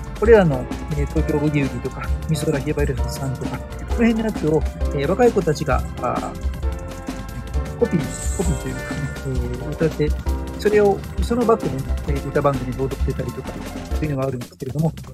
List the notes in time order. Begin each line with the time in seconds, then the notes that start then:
Already playing: A3 C4 D4 F4 A4 C5
0.05 G1, closed hi-hat, tambourine
0.23 A1 A2 A3 C#4 E4 G4 A4 C#5, kick, snare, closed hi-hat, tambourine
0.28 G3 C#4 E4 A4
0.49 C#4 E4 G4 A4 C#5, closed hi-hat, tambourine
0.71 A#1, snare, clap, closed hi-hat, tambourine
0.97 A1, kick, closed hi-hat, tambourine
1.14 D2 D3 E3 D4 F4 A4 A#4 D5, kick, closed hi-hat, tambourine
1.19 C4 A4
1.23 F3 C5
1.43 snare, closed hi-hat, tambourine
1.62 C2 C4 F4 A4 C5, snare, clap, closed hi-hat, tambourine
1.89 A1, closed hi-hat, tambourine
2.08 D2, kick, snare, closed hi-hat, tambourine
2.34 D4 F4 A4 D5, closed hi-hat, tambourine
2.53 A#1, snare, clap, closed hi-hat, tambourine
2.79 A1, kick, closed hi-hat, tambourine
2.98 D2 D3 F3 A#3 D4 F4 A4 A#4, kick, closed hi-hat, tambourine
3.24 snare, closed hi-hat, tambourine
3.43 C2 A4 A#4 D5, snare, clap, closed hi-hat, tambourine
3.68 A#1 F4 A4 C5 F5, closed hi-hat, tambourine
3.86 G1 G2 G3 B3 F4 G4 G#4, kick, snare, closed hi-hat, tambourine
3.91 B4
4.16 F5 G#5, closed hi-hat, tambourine
4.32 B1 F4 B4 G5, snare, clap, closed hi-hat, tambourine
4.60 D5 F5 G5, kick, closed hi-hat, tambourine
4.80 C2 C3 G3 C4 D4 E4 G4 C5, kick, closed hi-hat, tambourine
4.86 E4
5.07 snare, clap, closed hi-hat, tambourine
5.26 A#1, snare, clap, closed hi-hat, tambourine
5.52 D2, closed hi-hat, tambourine
5.71 E2, kick, snare, closed hi-hat, tambourine
5.98 C4 E4 G4 C5, closed hi-hat, tambourine
6.17 E1, snare, clap, closed hi-hat, tambourine
6.43 kick, closed hi-hat, tambourine
6.62 F1 F3 A3 C4 E4 G4 A4, kick, closed hi-hat, tambourine
6.68 A4
6.88 C4 E4 A4 C5, snare, closed hi-hat, tambourine
7.08 G1, snare, clap, closed hi-hat, tambourine
7.34 A1, closed hi-hat, tambourine
7.54 D2 D3 F#3 C4 D4 F#4 A4 C5, kick, snare, closed hi-hat, tambourine
7.80 C4 D4 F#4 A4 D5, closed hi-hat, tambourine
7.99 F#1, snare, clap, closed hi-hat, tambourine
8.25 D4 D5, kick, closed hi-hat, tambourine
8.44 G1 G2 G3 C4 D4 F4 G4 A#4 C5, kick, closed hi-hat, tambourine
8.71 D4 F4 A#4 D5, closed hi-hat, tambourine
8.90 D2, snare, clap, closed hi-hat, tambourine
9.16 C2 C4 C5, closed hi-hat, tambourine
9.35 A#1 A#3 D4 F4 A#4, kick, closed hi-hat, tambourine
9.61 D4 F4 G4 A#4, closed hi-hat, tambourine
9.67 C5
9.80 B1, snare, clap, closed hi-hat, tambourine
10.07 kick, closed hi-hat, tambourine
10.26 C2 C3 G3 C4 E4 G4 A#4, kick, closed hi-hat, tambourine
10.52 closed hi-hat, tambourine
10.71 D2, snare, clap, closed hi-hat, tambourine
10.98 closed hi-hat, tambourine
11.17 E2, kick, snare, closed hi-hat, tambourine
11.42 C4 E4 G4 C5, closed hi-hat, tambourine
11.62 E1 E5 G5, snare, clap, closed hi-hat, tambourine
11.88 C5 E5, kick, closed hi-hat, tambourine
12.07 F1 F3 C4 E4 F4 A4 E5, kick, closed hi-hat, tambourine
12.34 snare, closed hi-hat, tambourine
12.53 G1, snare, clap, closed hi-hat, tambourine
12.79 A1, closed hi-hat, tambourine
12.99 D2, kick, snare, closed hi-hat, tambourine
13.25 A5 C6, closed hi-hat, tambourine
13.44 E1 A4 C5 D5 F5 A5, snare, clap, tambourine
13.60 snare
13.71 G4 C5 D5 F5, tambourine
13.75 snare
13.90 F1 C4 E4 F4 A4, kick, crash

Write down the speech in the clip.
これらの、え、東京ブギウギとか、美空ひばりさんとか、この辺のやつを、え、若い子たちが、あコピー、コピーというかね、えー、歌って、それを、そのバックでね、歌番組で踊ってたりとか、そういうのがあるんですけれども、